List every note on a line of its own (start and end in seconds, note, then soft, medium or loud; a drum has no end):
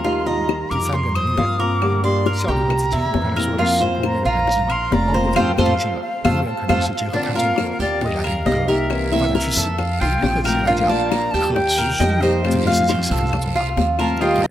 0.00 0.65 D#2 medium
0.00 0.25 D#3 medium
0.00 0.18 C6 medium
0.04 0.26 G3 medium
0.04 0.26 D#4 medium
0.04 0.26 F4 medium
0.04 0.25 F4 medium
0.04 high bongo medium
0.19 0.28 C6 medium
0.26 0.47 G3 medium
0.26 0.48 D#4 medium
0.26 0.48 F4 medium
0.26 0.70 D#5 medium
0.26 0.72 A#5 medium
0.48 0.92 D#3 soft
0.48 0.92 G3 soft
0.48 0.93 D#4 soft
0.48 0.93 F4 medium
0.48 high bongo medium
0.48 claves medium
0.70 1.33 F2 medium
0.70 1.14 A#4 medium
0.70 0.95 D6 loud
0.93 1.16 C6 medium
0.93 muted nylon-string guitar stroke medium
0.93 high bongo medium
1.15 1.37 C5 medium
1.15 1.61 D#6 loud
1.15 claves medium
1.37 2.42 G2 medium
1.37 1.58 F3 medium
1.37 1.59 A#3 soft
1.37 1.59 C4 soft
1.37 1.58 F4 medium
1.37 1.59 F5 medium
1.37 high bongo medium
1.37 low bongo medium
1.59 1.81 A#3 soft
1.59 1.81 C4 medium
1.59 1.81 F4 medium
1.59 2.03 A#4 medium
1.59 2.04 D6 loud
1.82 2.03 D3 medium
1.82 2.03 G3 medium
1.82 2.03 A#3 medium
1.82 2.03 D4 medium
1.82 2.02 G4 medium
1.82 high bongo medium
1.82 claves medium
2.03 2.24 G3 medium
2.03 2.25 A#3 medium
2.03 2.25 D4 medium
2.03 2.25 G4 medium
2.03 2.25 D5 medium
2.03 2.50 C6 medium
2.03 high bongo soft
2.25 2.69 G3 soft
2.25 2.69 A#3 soft
2.25 2.70 D4 soft
2.25 2.70 G4 soft
2.25 2.48 A#4 medium
2.25 high bongo medium
2.48 2.89 C2 medium
2.48 2.91 G4 medium
2.48 3.37 A#5 medium
2.48 high bongo soft
2.70 muted nylon-string guitar stroke medium
2.70 high bongo medium
2.70 claves medium
2.92 3.13 E2 medium
2.92 3.36 E4 medium
2.92 high bongo soft
3.14 4.19 F2 medium
3.14 3.36 E3 medium
3.14 3.36 A#3 soft
3.14 3.35 C4 medium
3.14 3.34 E4 soft
3.14 high bongo medium
3.14 low bongo medium
3.35 3.58 E3 soft
3.35 3.58 A#3 medium
3.35 3.58 C4 medium
3.35 3.57 E4 medium
3.35 3.58 A#4 medium
3.35 claves medium
3.58 3.80 F3 medium
3.58 3.80 A#3 medium
3.58 3.80 C4 medium
3.58 3.80 F4 medium
3.58 3.79 F4 medium
3.58 high bongo medium
3.80 4.02 A#3 medium
3.80 4.03 C4 medium
3.80 4.02 F4 medium
3.80 4.24 C5 medium
4.02 4.46 F3 soft
4.02 4.46 A#3 soft
4.02 4.46 C4 soft
4.02 4.46 F4 soft
4.02 4.25 A#5 medium
4.02 high bongo medium
4.02 claves medium
4.25 4.88 A#1 medium
4.25 4.68 F4 medium
4.25 4.73 A#5 loud
4.47 muted nylon-string guitar stroke medium
4.47 high bongo medium
4.70 4.91 A#4 medium
4.70 4.95 C6 loud
4.70 claves medium
4.91 5.33 F1 medium
4.91 5.13 D3 soft
4.91 5.13 A#3 soft
4.91 5.14 C4 medium
4.91 5.12 F4 medium
4.91 5.14 D5 medium
4.91 5.37 A#5 medium
4.91 high bongo medium
4.91 low bongo medium
5.13 5.36 A#3 medium
5.13 5.35 C4 medium
5.13 5.35 F4 medium
5.13 5.35 C5 medium
5.36 5.53 F2 medium
5.36 5.50 F3 medium
5.36 5.50 A3 loud
5.36 5.50 C4 medium
5.36 5.50 F4 medium
5.36 5.50 A4 medium
5.36 5.50 C5 medium
5.36 5.60 G5 medium
5.36 low bongo medium
5.36 claves medium
5.58 5.75 F2 medium
5.58 5.72 F3 loud
5.58 5.72 A3 medium
5.58 5.72 C4 medium
5.58 5.73 F4 medium
5.58 5.73 A4 medium
5.58 5.73 C5 medium
5.58 6.02 F5 medium
5.58 low bongo medium
5.58 claves medium
6.02 6.49 F5 medium
6.24 6.41 F2 medium
6.24 6.39 F3 medium
6.24 6.39 A3 loud
6.24 6.39 C4 loud
6.24 6.39 F4 medium
6.24 6.39 A4 medium
6.24 6.39 C5 medium
6.24 low bongo loud
6.24 claves medium
6.47 6.91 A5 medium
6.68 6.86 F2 medium
6.68 6.83 F3 medium
6.68 6.83 A3 medium
6.68 6.83 C4 medium
6.68 6.84 F4 medium
6.68 6.84 A4 medium
6.68 6.84 C5 medium
6.68 low bongo medium
6.68 claves medium
6.92 7.12 F5 medium
7.12 7.34 D3 medium
7.12 7.35 A#3 medium
7.12 7.35 C4 medium
7.12 7.35 D4 medium
7.12 7.34 F4 medium
7.12 7.21 D5 medium
7.12 high bongo medium
7.12 long guiro medium
7.35 7.56 A#3 medium
7.35 7.57 C4 medium
7.35 7.56 F4 medium
7.35 7.79 A#4 medium
7.35 7.78 F5 loud
7.57 8.01 D3 soft
7.57 8.01 A#3 soft
7.57 8.01 C4 soft
7.57 8.02 F4 soft
7.57 high bongo medium
7.57 short guiro medium
7.57 claves medium
7.79 8.42 D#2 medium
7.79 8.23 G4 medium
7.79 8.01 D5 medium
7.79 short guiro medium
8.01 8.26 D#5 medium
8.01 muted nylon-string guitar stroke medium
8.01 high bongo medium
8.01 long guiro medium
8.24 8.46 A#4 medium
8.24 8.70 F5 medium
8.24 claves medium
8.45 9.50 C2 medium
8.45 8.67 G3 soft
8.45 8.68 A#3 medium
8.45 8.67 D#4 medium
8.45 8.66 G4 medium
8.45 8.68 D#5 medium
8.45 high bongo medium
8.45 low bongo medium
8.45 short guiro medium
8.68 8.90 G3 soft
8.68 8.90 A#3 medium
8.68 8.90 D#4 medium
8.68 8.89 G4 medium
8.68 9.11 A#4 medium
8.68 9.13 E5 medium
8.68 short guiro medium
8.90 9.11 C3 medium
8.90 9.12 E3 medium
8.90 9.12 A#3 medium
8.90 9.12 C4 medium
8.90 9.10 E4 medium
8.90 high bongo medium
8.90 long guiro medium
8.90 claves medium
9.12 9.32 E3 medium
9.12 9.33 A#3 medium
9.12 9.34 C4 medium
9.12 9.33 E4 medium
9.12 9.34 E5 medium
9.12 high bongo soft
9.33 9.77 E3 soft
9.33 9.78 A#3 soft
9.33 9.78 C4 medium
9.33 9.79 E4 medium
9.33 9.56 A#4 medium
9.33 9.80 E5 medium
9.33 high bongo medium
9.33 short guiro medium
9.56 9.98 F2 medium
9.56 10.00 A4 medium
9.56 high bongo soft
9.56 short guiro medium
9.78 10.02 F5 medium
9.78 muted nylon-string guitar stroke medium
9.78 high bongo medium
9.78 long guiro medium
9.78 claves medium
10.00 10.22 C2 medium
10.00 10.44 F4 medium
10.00 10.44 G5 medium
10.00 high bongo soft
10.22 11.27 A#1 medium
10.22 10.44 F3 soft
10.22 10.45 A3 medium
10.22 10.44 C4 medium
10.22 10.43 F4 medium
10.22 high bongo medium
10.22 low bongo medium
10.22 short guiro medium
10.44 10.65 F3 medium
10.44 10.67 A3 medium
10.44 10.66 C4 medium
10.44 10.66 F4 medium
10.44 10.67 A#4 medium
10.44 10.67 G5 medium
10.44 short guiro medium
10.44 claves medium
10.66 10.88 F3 medium
10.66 10.89 A#3 medium
10.66 10.89 D4 medium
10.66 10.89 F4 medium
10.66 10.88 F4 medium
10.66 10.89 F5 medium
10.66 high bongo medium
10.66 long guiro medium
10.87 11.11 A#3 medium
10.87 11.11 D4 medium
10.87 11.11 F4 medium
10.87 11.32 D5 medium
10.87 11.11 A5 medium
11.10 11.55 F3 soft
11.10 11.55 A#3 soft
11.10 11.56 D4 soft
11.10 11.56 F4 soft
11.10 11.33 A#5 loud
11.10 high bongo medium
11.10 short guiro medium
11.10 claves medium
11.31 11.96 D#2 medium
11.31 11.77 G4 medium
11.31 11.53 A5 loud
11.31 short guiro medium
11.54 12.22 G5 medium
11.54 muted nylon-string guitar stroke medium
11.54 high bongo medium
11.54 long guiro medium
11.78 12.00 A#4 medium
11.78 claves medium
12.00 13.04 F2 medium
12.00 12.21 G3 medium
12.00 12.22 A#3 soft
12.00 12.22 D#4 medium
12.00 12.21 G4 medium
12.00 12.21 D#5 medium
12.00 high bongo medium
12.00 low bongo medium
12.00 short guiro medium
12.21 12.44 G3 soft
12.21 12.44 A#3 medium
12.21 12.44 D#4 medium
12.21 12.43 G4 medium
12.21 12.65 C5 medium
12.21 12.45 D#5 medium
12.21 short guiro medium
12.43 12.65 C3 medium
12.43 12.66 F3 medium
12.43 12.66 A3 medium
12.43 12.66 C4 medium
12.43 12.65 F4 medium
12.43 12.65 F5 medium
12.43 high bongo medium
12.43 long guiro medium
12.43 claves medium
12.66 12.87 F3 medium
12.66 12.88 A3 medium
12.66 12.88 C4 medium
12.66 12.88 F4 medium
12.66 13.51 F5 medium
12.66 12.88 F5 medium
12.66 high bongo soft
12.89 13.32 F3 soft
12.89 13.32 A3 soft
12.89 13.32 C4 soft
12.89 13.33 F4 medium
12.89 13.10 C5 medium
12.89 high bongo medium
12.89 short guiro medium
13.10 13.73 C2 medium
13.10 13.54 A4 medium
13.10 high bongo soft
13.10 short guiro medium
13.32 muted nylon-string guitar stroke medium
13.32 high bongo medium
13.32 long guiro medium
13.32 claves medium
13.55 13.98 F4 medium
13.55 high bongo soft
13.77 14.46 D#2 medium
13.77 13.98 F3 medium
13.77 13.99 A3 soft
13.77 13.99 C4 medium
13.77 13.97 F4 soft
13.77 high bongo medium
13.77 low bongo medium
13.77 short guiro medium
13.98 14.20 F3 medium
13.98 14.21 A3 medium
13.98 14.21 C4 medium
13.98 14.20 F4 medium
13.98 14.21 A#4 medium
13.98 14.22 F5 medium
13.98 14.23 A5 medium
13.98 short guiro medium
13.98 claves medium
14.20 14.42 D#3 medium
14.20 14.43 G3 medium
14.20 14.43 D#4 medium
14.20 14.43 F4 medium
14.20 14.42 F4 medium
14.20 14.43 D#5 medium
14.20 14.45 G5 medium
14.20 high bongo medium
14.20 long guiro medium
14.42 14.46 F4 medium
14.42 14.46 G5 medium